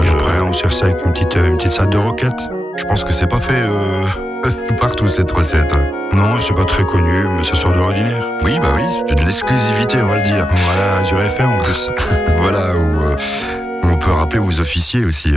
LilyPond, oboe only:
\new Staff \with { instrumentName = "Oboe" } { \time 6/8 \key fis \major \tempo 4. = 90 dis''8 b'8 dis''8 cis''8 b'8 cis''8 | cis''8 ais'8 cis''8 dis''8 fis''8 dis''8 | gis''8 eis''8 gis''8 cis''8 b'8 b'8 | ais'4 gis'8 fis'8 eis'8 fis'8 |
gis'4 ais'8 eis''8 dis''8 dis''8 | cis''4 b'8 ais'8 fis'8 gis'8 | ais'4 b'8 cis''8 r4 | b'4 ais'8 gis'8 fis'8 gis'8 |
b'4 ais'8 b'8 ais'8 ais'8 | gis'4 fis'8 eis'8 fis'8 gis'8 | ais'2~ ais'8 r8 | }